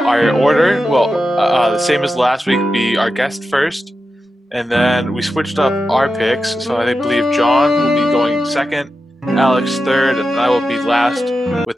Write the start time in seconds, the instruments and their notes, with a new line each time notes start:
Already playing: hollow-body jazz guitar C#3 F3 C4 D#4
0.00 tenor saxophone C#4
0.22 hollow-body jazz guitar D3 A3 C4 F4
0.28 tenor saxophone C4
0.55 tenor saxophone B3
0.84 tenor saxophone A3
1.12 tenor saxophone F3
2.47 hollow-body jazz guitar G3 D4
2.51 hollow-body jazz guitar F4 B4
4.74 hollow-body jazz guitar G2 E3 B3 D4
5.56 tenor saxophone G3
5.89 tenor saxophone A3
6.64 tenor saxophone B3
6.99 tenor saxophone D4
7.76 hollow-body jazz guitar E3 B3 D4
9.22 hollow-body jazz guitar C#3
9.27 hollow-body jazz guitar G3 B3, tenor saxophone C#4
9.33 hollow-body jazz guitar E4
11.16 tenor saxophone B3
11.46 hollow-body jazz guitar F#2
11.51 hollow-body jazz guitar E3, tenor saxophone A#3
11.58 hollow-body jazz guitar D4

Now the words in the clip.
our order will uh, the same as last week be our guest first, and then we switched up our picks. So I believe John will be going second, Alex third, and I will be last with